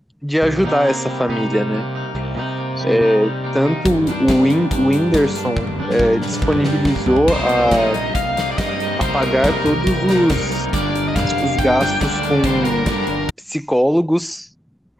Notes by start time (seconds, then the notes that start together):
0.42 C2 C3
0.64 C3 D#4
0.86 A#3
1.09 G3
1.29 C3 D#4
1.52 G3
1.74 A#3
1.95 D#4
2.15 C2 C3
2.35 C3 D#4
2.58 A#3
2.80 G3
3.01 C3 D#4
3.22 G3
3.44 A#3
3.65 D#4
3.85 G1 G2, kick, closed hi-hat
4.07 G2 D4, closed hi-hat
4.28 A#3, kick, snare, closed hi-hat
4.50 G3, closed hi-hat
4.71 G2 D4, kick, closed hi-hat
4.93 G3, closed hi-hat
5.14 A#3, kick, snare, closed hi-hat
5.35 D4, closed hi-hat
5.56 G1 G2, kick
5.67 high tom
5.78 G2 D4
5.90 snare
5.99 A#3, kick, mid tom
6.22 G3, snare
6.33 snare
6.42 G2 D4, kick
6.52 mid tom
6.65 G3, snare
6.85 A#3, kick, snare
6.96 kick
7.06 D4, floor tom
7.16 floor tom
7.28 C2 C3 G3 A#3 C5, kick, crash
7.32 D#4
7.49 closed hi-hat
7.71 A#1 C3 G3 A#3 D#4 D#5, kick, snare, closed hi-hat
7.94 closed hi-hat
8.15 C2 F5, kick, closed hi-hat
8.36 G3 A#3 D#4, snare, closed hi-hat
8.52 D5
8.58 G2 C3 G3 A#3 D#4 D#5, kick, snare, closed hi-hat
8.80 G3 A#3 D#4, closed hi-hat
9.00 C2 C3 G3 A#3 D#4 C5, kick, closed hi-hat
9.22 A#4, closed hi-hat
9.44 C3 G3 A#3 D#4, kick, snare, closed hi-hat
9.66 C2, closed hi-hat
9.87 C2, kick, closed hi-hat
10.09 G3 A#3 D#4, snare, closed hi-hat
10.29 C2 C3 G3 A#3 D#4, kick, snare, closed hi-hat
10.51 G3 A#3 D#4, closed hi-hat
10.73 G1 G2 D3 G3 A#3 D4 D5, kick, closed hi-hat
10.95 closed hi-hat
11.08 D#5
11.16 F1 G2 D3 G3 A#3 D4 F5, kick, snare, closed hi-hat
11.38 closed hi-hat
11.58 G1 G5, kick, closed hi-hat
11.80 G3 A#3 D4, snare, closed hi-hat
12.01 D2 D3 G3 A#3 D4 D5, kick, snare, closed hi-hat
12.22 G3 A#3 D4, closed hi-hat
12.43 G1 G2 D3 G3 A#3 D4 C5, kick, closed hi-hat
12.64 A#4, closed hi-hat
12.86 G2 D3 G3 A#3 D4, kick, snare, closed hi-hat
13.07 G1, closed hi-hat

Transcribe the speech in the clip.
de ajudar essa família, né? É, tanto o, Win, o Whindersson é, disponibilizou a, a pagar todos os, os gastos com psicólogos